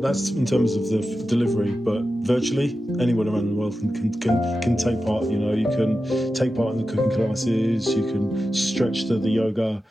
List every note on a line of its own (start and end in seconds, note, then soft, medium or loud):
0.00 1.42 A#2 soft
0.00 1.00 A3 soft
0.00 0.54 D4 soft
0.00 0.54 G4 soft
0.00 0.52 A#4 medium
0.00 1.48 D5 medium
0.07 0.81 G3 soft
0.52 0.96 D4 soft
0.52 0.96 G4 soft
0.52 1.45 A4 medium
1.00 1.46 A3 soft
1.45 4.27 A#2 soft
1.45 3.35 G4 medium
1.94 2.70 A#3 soft
2.41 2.85 D4 soft
2.41 2.85 F4 soft
2.88 3.64 F3 soft
3.35 3.79 D4 soft
3.35 3.79 F4 soft
3.83 4.30 A#3 soft
4.28 6.94 F2 medium
4.28 5.65 F5 medium
4.75 5.48 A3 soft
5.20 5.62 C4 soft
5.20 5.62 G4 soft
5.65 6.38 C3 soft
5.65 6.10 D5 medium
6.10 6.51 C4 soft
6.10 6.51 G4 soft
6.10 6.96 C5 medium
6.55 6.99 A3 soft
6.97 9.47 C3 medium
6.97 7.86 C5 medium
7.42 7.86 C4 soft
7.86 8.27 C4 soft
7.86 8.27 E4 soft
7.86 9.47 G4 medium
8.31 9.02 G3 soft
8.75 9.17 C4 soft
8.75 9.17 E4 soft
9.22 9.47 C4 soft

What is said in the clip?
That's in terms of the f- delivery, but virtually anyone around the world can can can, can can take part. You know, you can take part in the cooking classes. You can stretch to the yoga.